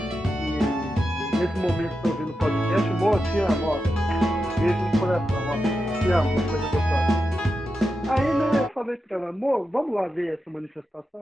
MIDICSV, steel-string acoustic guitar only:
0, 0, Header, 1, 2, 480
1, 0, Start_track
1, 0, Tempo, 360577
1, 1279, Time_signature, 4, 2, 24, 8
1, 11571, End_track
2, 0, Start_track
2, 0, Title_t, "Steel-string acoustic guitar"
2, 0, Program_c, 0, 25
2, 0, Note_on_c, 0, 54, 62
2, 0, Note_on_c, 0, 57, 56
2, 0, Note_on_c, 0, 66, 59
2, 154, Note_off_c, 0, 66, 0
2, 159, Note_on_c, 0, 66, 59
2, 284, Note_off_c, 0, 54, 0
2, 344, Note_on_c, 0, 45, 58
2, 354, Note_on_c, 0, 62, 59
2, 613, Note_off_c, 0, 66, 0
2, 629, Note_on_c, 0, 66, 66
2, 775, Note_off_c, 0, 45, 0
2, 810, Note_on_c, 0, 49, 68
2, 1092, Note_off_c, 0, 49, 0
2, 1098, Note_on_c, 0, 50, 56
2, 1275, Note_off_c, 0, 62, 0
2, 1281, Note_off_c, 0, 50, 0
2, 1281, Note_on_c, 0, 52, 74
2, 1282, Note_off_c, 0, 66, 0
2, 1284, Note_off_c, 0, 57, 0
2, 1287, Note_on_c, 0, 71, 69
2, 1596, Note_on_c, 0, 68, 53
2, 1723, Note_off_c, 0, 52, 0
2, 1768, Note_on_c, 0, 64, 53
2, 2055, Note_off_c, 0, 71, 0
2, 2071, Note_on_c, 0, 71, 50
2, 2207, Note_off_c, 0, 64, 0
2, 2238, Note_off_c, 0, 71, 0
2, 2243, Note_on_c, 0, 47, 56
2, 2254, Note_on_c, 0, 71, 69
2, 2524, Note_off_c, 0, 71, 0
2, 2540, Note_on_c, 0, 71, 62
2, 2684, Note_off_c, 0, 47, 0
2, 2716, Note_off_c, 0, 71, 0
2, 2720, Note_on_c, 0, 64, 61
2, 2732, Note_on_c, 0, 71, 65
2, 3005, Note_off_c, 0, 71, 0
2, 3021, Note_on_c, 0, 71, 50
2, 3163, Note_off_c, 0, 64, 0
2, 3181, Note_off_c, 0, 71, 0
2, 3188, Note_off_c, 0, 68, 0
2, 3215, Note_on_c, 0, 45, 73
2, 3223, Note_on_c, 0, 52, 62
2, 3236, Note_on_c, 0, 61, 62
2, 3245, Note_on_c, 0, 64, 55
2, 3251, Note_on_c, 0, 69, 64
2, 3492, Note_off_c, 0, 61, 0
2, 3508, Note_on_c, 0, 61, 51
2, 3651, Note_off_c, 0, 45, 0
2, 3689, Note_off_c, 0, 52, 0
2, 3694, Note_on_c, 0, 52, 58
2, 3986, Note_off_c, 0, 69, 0
2, 4002, Note_on_c, 0, 69, 52
2, 4130, Note_off_c, 0, 52, 0
2, 4158, Note_off_c, 0, 61, 0
2, 4172, Note_off_c, 0, 64, 0
2, 4172, Note_on_c, 0, 52, 50
2, 4178, Note_on_c, 0, 61, 47
2, 4321, Note_off_c, 0, 61, 0
2, 4321, Note_on_c, 0, 64, 52
2, 4455, Note_off_c, 0, 69, 0
2, 4471, Note_on_c, 0, 69, 61
2, 4611, Note_off_c, 0, 52, 0
2, 4641, Note_off_c, 0, 64, 0
2, 4650, Note_on_c, 0, 52, 63
2, 4661, Note_on_c, 0, 64, 53
2, 4943, Note_off_c, 0, 69, 0
2, 4962, Note_on_c, 0, 69, 56
2, 5089, Note_off_c, 0, 52, 0
2, 5106, Note_off_c, 0, 64, 0
2, 5111, Note_off_c, 0, 69, 0
2, 5119, Note_on_c, 0, 52, 77
2, 5128, Note_on_c, 0, 66, 57
2, 5271, Note_off_c, 0, 66, 0
2, 5271, Note_on_c, 0, 68, 58
2, 5434, Note_on_c, 0, 64, 54
2, 5563, Note_off_c, 0, 52, 0
2, 5608, Note_on_c, 0, 59, 55
2, 5887, Note_off_c, 0, 68, 0
2, 5892, Note_on_c, 0, 66, 57
2, 5989, Note_off_c, 0, 66, 0
2, 5989, Note_on_c, 0, 68, 55
2, 6047, Note_off_c, 0, 59, 0
2, 6076, Note_on_c, 0, 47, 65
2, 6081, Note_off_c, 0, 68, 0
2, 6086, Note_on_c, 0, 66, 63
2, 6231, Note_off_c, 0, 66, 0
2, 6231, Note_on_c, 0, 68, 55
2, 6363, Note_off_c, 0, 68, 0
2, 6379, Note_on_c, 0, 68, 60
2, 6521, Note_off_c, 0, 47, 0
2, 6566, Note_on_c, 0, 50, 65
2, 6845, Note_off_c, 0, 50, 0
2, 6850, Note_on_c, 0, 49, 49
2, 7019, Note_off_c, 0, 68, 0
2, 7027, Note_off_c, 0, 64, 0
2, 7034, Note_off_c, 0, 49, 0
2, 7040, Note_on_c, 0, 47, 70
2, 7053, Note_on_c, 0, 69, 68
2, 7342, Note_on_c, 0, 57, 55
2, 7482, Note_off_c, 0, 47, 0
2, 7524, Note_on_c, 0, 54, 56
2, 7808, Note_off_c, 0, 69, 0
2, 7813, Note_on_c, 0, 66, 60
2, 7908, Note_off_c, 0, 66, 0
2, 7908, Note_on_c, 0, 69, 53
2, 7964, Note_off_c, 0, 54, 0
2, 7995, Note_on_c, 0, 42, 61
2, 8007, Note_on_c, 0, 63, 50
2, 8285, Note_off_c, 0, 69, 0
2, 8301, Note_on_c, 0, 69, 63
2, 8442, Note_off_c, 0, 42, 0
2, 8469, Note_on_c, 0, 54, 57
2, 8473, Note_off_c, 0, 63, 0
2, 8479, Note_on_c, 0, 61, 55
2, 8620, Note_off_c, 0, 61, 0
2, 8620, Note_on_c, 0, 63, 51
2, 8753, Note_off_c, 0, 69, 0
2, 8769, Note_on_c, 0, 69, 60
2, 8918, Note_off_c, 0, 54, 0
2, 8934, Note_off_c, 0, 69, 0
2, 8952, Note_on_c, 0, 52, 71
2, 8954, Note_off_c, 0, 57, 0
2, 8955, Note_off_c, 0, 63, 0
2, 8959, Note_on_c, 0, 59, 54
2, 8973, Note_on_c, 0, 64, 61
2, 8978, Note_on_c, 0, 68, 62
2, 9260, Note_off_c, 0, 64, 0
2, 9276, Note_on_c, 0, 64, 51
2, 9398, Note_off_c, 0, 52, 0
2, 9439, Note_off_c, 0, 59, 0
2, 9453, Note_on_c, 0, 59, 56
2, 9737, Note_off_c, 0, 68, 0
2, 9742, Note_on_c, 0, 66, 60
2, 9827, Note_off_c, 0, 66, 0
2, 9827, Note_on_c, 0, 68, 49
2, 9888, Note_off_c, 0, 59, 0
2, 9908, Note_off_c, 0, 68, 0
2, 9911, Note_on_c, 0, 47, 68
2, 9924, Note_on_c, 0, 68, 66
2, 10192, Note_off_c, 0, 68, 0
2, 10198, Note_on_c, 0, 66, 62
2, 10306, Note_off_c, 0, 66, 0
2, 10306, Note_on_c, 0, 68, 51
2, 10357, Note_off_c, 0, 47, 0
2, 10385, Note_off_c, 0, 68, 0
2, 10395, Note_on_c, 0, 59, 65
2, 10401, Note_on_c, 0, 68, 60
2, 10687, Note_off_c, 0, 68, 0
2, 10703, Note_on_c, 0, 68, 59
2, 10839, Note_off_c, 0, 59, 0
2, 10860, Note_off_c, 0, 68, 0
2, 10864, Note_on_c, 0, 45, 71
2, 10867, Note_off_c, 0, 64, 0
2, 11183, Note_on_c, 0, 64, 49
2, 11313, Note_off_c, 0, 45, 0
2, 11348, Note_on_c, 0, 52, 61
2, 11359, Note_on_c, 0, 69, 53
2, 11571, Note_off_c, 0, 52, 0
2, 11571, Note_off_c, 0, 64, 0
2, 11571, Note_off_c, 0, 69, 0
2, 11571, End_track
0, 0, End_of_file